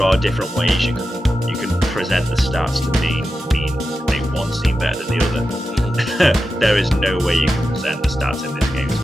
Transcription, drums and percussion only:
0.12 kick, closed hi-hat, muted conga, low conga
0.27 closed hi-hat, muted conga
0.41 open hi-hat
0.57 closed hi-hat, high conga
0.69 kick, snare, clap, closed hi-hat
0.83 closed hi-hat, muted conga, high conga
0.96 open hi-hat, low conga
1.14 closed hi-hat
1.25 kick, closed hi-hat
1.42 closed hi-hat, muted conga
1.54 open hi-hat, high conga
1.70 closed hi-hat
1.82 kick, snare, clap, closed hi-hat, muted conga
1.97 closed hi-hat, high conga
2.10 open hi-hat, low conga
2.26 closed hi-hat
2.39 kick, closed hi-hat, low conga
2.53 closed hi-hat, muted conga
2.67 open hi-hat
2.82 closed hi-hat, high conga
2.95 kick, snare, clap, closed hi-hat
3.10 closed hi-hat, high conga
3.23 open hi-hat, low conga
3.40 closed hi-hat
3.50 kick, closed hi-hat, muted conga
3.67 closed hi-hat
3.80 open hi-hat, high conga
3.96 closed hi-hat
4.08 kick, snare, clap, closed hi-hat, muted conga
4.24 closed hi-hat, muted conga, high conga
4.36 open hi-hat, low conga
4.52 closed hi-hat
4.65 kick, closed hi-hat, muted conga, low conga
4.80 closed hi-hat, muted conga
4.93 open hi-hat
5.08 closed hi-hat, high conga
5.21 kick, snare, clap, closed hi-hat
5.36 closed hi-hat, muted conga, high conga
5.49 open hi-hat, low conga
5.66 closed hi-hat
5.77 kick, closed hi-hat, muted conga
5.94 closed hi-hat, muted conga
6.07 open hi-hat, high conga
6.22 closed hi-hat
6.34 kick, snare, clap, closed hi-hat
6.50 closed hi-hat, muted conga, high conga
6.62 snare, open hi-hat, low conga
6.79 closed hi-hat
6.91 kick, closed hi-hat, muted conga, low conga
7.06 closed hi-hat, muted conga
7.20 open hi-hat
7.35 closed hi-hat, high conga
7.48 kick, snare, clap, closed hi-hat, muted conga
7.63 closed hi-hat, muted conga, high conga
7.76 open hi-hat, low conga
7.93 closed hi-hat
8.04 kick, closed hi-hat
8.20 closed hi-hat, muted conga
8.33 open hi-hat, high conga
8.49 closed hi-hat
8.61 kick, snare, clap, closed hi-hat, muted conga
8.76 closed hi-hat, high conga
8.89 snare, open hi-hat, low conga

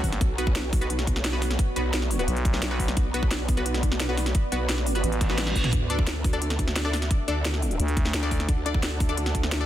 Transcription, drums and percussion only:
0.04 kick, open hi-hat
0.12 snare, closed hi-hat
0.21 kick, closed hi-hat
0.38 closed hi-hat
0.47 kick
0.56 snare, closed hi-hat
0.73 kick, open hi-hat
0.81 closed hi-hat
0.90 closed hi-hat
0.99 snare, closed hi-hat
1.07 kick, closed hi-hat
1.16 snare
1.25 snare, closed hi-hat
1.42 snare, open hi-hat
1.51 snare, closed hi-hat
1.59 kick, closed hi-hat
1.76 closed hi-hat
1.94 snare, closed hi-hat
2.02 snare
2.11 open hi-hat
2.19 closed hi-hat
2.28 closed hi-hat
2.37 closed hi-hat
2.45 kick, closed hi-hat
2.54 snare
2.62 snare, closed hi-hat
2.80 kick, open hi-hat
2.88 snare, closed hi-hat
2.97 kick, closed hi-hat
3.14 closed hi-hat
3.23 kick
3.31 snare, closed hi-hat
3.48 kick, open hi-hat
3.57 closed hi-hat
3.66 closed hi-hat
3.74 snare, closed hi-hat
3.83 kick, closed hi-hat
3.92 snare
4.00 snare, closed hi-hat
4.17 snare, open hi-hat
4.26 snare, closed hi-hat
4.35 kick, closed hi-hat
4.52 closed hi-hat
4.69 snare, closed hi-hat
4.78 snare
4.87 open hi-hat
4.95 closed hi-hat
5.04 closed hi-hat
5.12 closed hi-hat
5.21 kick, closed hi-hat
5.30 snare
5.38 snare, closed hi-hat, high tom
5.47 snare, high tom
5.55 kick, open hi-hat
5.64 snare, closed hi-hat, mid tom
5.73 kick, closed hi-hat
5.90 closed hi-hat
5.99 kick
6.07 snare, closed hi-hat
6.24 kick, open hi-hat
6.33 closed hi-hat
6.42 closed hi-hat
6.50 snare, closed hi-hat
6.59 kick, closed hi-hat
6.68 snare
6.76 snare, closed hi-hat
6.93 snare, open hi-hat
7.02 snare, closed hi-hat
7.11 kick, closed hi-hat
7.28 closed hi-hat
7.45 snare, closed hi-hat
7.54 snare
7.62 open hi-hat
7.71 closed hi-hat
7.80 closed hi-hat
7.88 closed hi-hat
7.97 kick, closed hi-hat
8.05 snare
8.14 snare, closed hi-hat
8.31 kick, open hi-hat
8.40 snare, closed hi-hat
8.49 kick, closed hi-hat
8.66 closed hi-hat
8.74 kick
8.83 snare, closed hi-hat
9.00 kick, open hi-hat
9.09 closed hi-hat
9.17 closed hi-hat
9.26 snare, closed hi-hat
9.35 kick, closed hi-hat
9.43 snare
9.52 snare, closed hi-hat

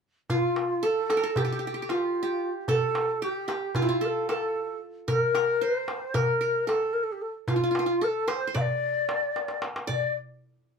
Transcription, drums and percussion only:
0.30 darbuka dum
0.56 darbuka tek
0.83 darbuka ka
1.10 darbuka tek
1.36 darbuka dum
1.63 darbuka ka
1.89 darbuka tek
2.15 darbuka ka
2.68 darbuka dum
2.95 darbuka tek
3.22 darbuka ka
3.49 darbuka tek
3.75 darbuka dum
4.03 darbuka ka
4.29 darbuka tek
4.55 darbuka ka
5.08 darbuka dum
5.35 darbuka tek
5.61 darbuka ka
5.88 darbuka tek
6.15 darbuka dum
6.28 darbuka ka
6.42 darbuka ka
6.69 darbuka tek
6.95 darbuka ka
7.48 darbuka dum
7.75 darbuka tek
8.02 darbuka ka
8.28 darbuka tek
8.55 darbuka dum
8.69 darbuka ka
8.82 darbuka ka
8.95 darbuka ka
9.09 darbuka tek
9.36 darbuka tek
9.48 darbuka ka
9.62 darbuka tek
9.76 darbuka ka
9.89 darbuka dum

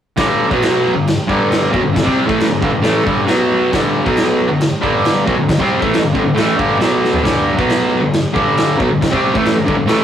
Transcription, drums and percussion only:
0.17 kick, snare, crash
0.51 kick
0.62 snare, crash
1.07 snare, crash
1.29 kick
1.52 snare, crash
1.74 kick
1.96 kick, snare, crash
2.07 kick
2.29 kick
2.40 snare, crash
2.62 kick
2.84 snare, crash
3.07 kick
3.28 snare, crash
3.73 kick, snare, crash
4.06 kick
4.17 snare, crash
4.61 snare, crash
4.83 kick
5.05 snare, crash
5.28 kick
5.49 kick, snare, crash
5.60 kick
5.82 kick
5.94 snare, crash
6.15 kick
6.37 snare, crash
6.59 kick
6.81 snare, crash
7.04 snare
7.13 floor tom
7.25 kick, snare, crash
7.59 kick
7.70 snare, crash
8.13 snare, crash
8.36 kick
8.57 snare, crash
8.80 kick
9.02 kick, snare, crash
9.13 kick
9.35 kick
9.46 snare, crash
9.68 kick
9.88 snare, crash

